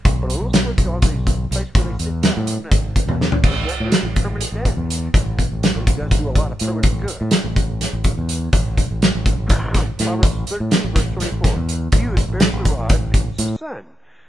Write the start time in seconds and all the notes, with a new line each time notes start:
0.05 B1, kick, closed hi-hat
0.30 closed hi-hat
0.41 B1
0.53 snare, closed hi-hat
0.78 B1, kick, closed hi-hat
1.02 kick, closed hi-hat
1.14 B1
1.27 kick, closed hi-hat
1.51 B1, closed hi-hat
1.75 A1, kick, closed hi-hat
1.99 E2, closed hi-hat
2.23 snare, closed hi-hat
2.37 A2
2.47 closed hi-hat
2.72 G#1, kick, closed hi-hat
2.96 kick, closed hi-hat
3.07 E2, high tom
3.21 snare
3.32 floor tom
3.44 A1, kick, crash
3.69 closed hi-hat
3.80 A2
3.92 snare, closed hi-hat
4.03 A1
4.16 kick, closed hi-hat
4.41 closed hi-hat
4.52 A1
4.65 kick, closed hi-hat
4.77 E2
4.90 closed hi-hat
5.14 A1, kick, closed hi-hat
5.39 kick, closed hi-hat
5.52 A1
5.63 snare, closed hi-hat
5.76 A1
5.87 kick, closed hi-hat
6.01 A1
6.11 kick, closed hi-hat
6.35 kick, closed hi-hat
6.59 A2, closed hi-hat
6.83 A1, kick, closed hi-hat
7.08 closed hi-hat
7.21 A2
7.31 snare, closed hi-hat
7.44 A1
7.56 kick, closed hi-hat
7.81 snare, closed hi-hat
7.93 A1
8.04 kick, closed hi-hat
8.18 E2
8.29 closed hi-hat
8.53 A1, kick, closed hi-hat
8.77 kick, closed hi-hat
8.91 A1
9.02 snare, closed hi-hat
9.15 A1
9.26 kick, closed hi-hat
9.39 A1
9.49 kick, closed hi-hat
9.74 kick, snare, closed hi-hat
9.99 A2, snare, closed hi-hat
10.23 A1, kick, closed hi-hat
10.47 closed hi-hat
10.60 A2
10.71 snare, closed hi-hat
10.84 A1
10.96 kick, snare, closed hi-hat
11.20 snare, closed hi-hat
11.32 A1
11.44 kick, snare, closed hi-hat
11.56 E2
11.69 closed hi-hat
11.92 A1, kick, closed hi-hat
12.17 kick, closed hi-hat
12.29 A1
12.40 snare, closed hi-hat
12.53 A1
12.65 kick, closed hi-hat
12.77 A1
12.89 kick, closed hi-hat
13.14 kick, closed hi-hat
13.38 A2, closed hi-hat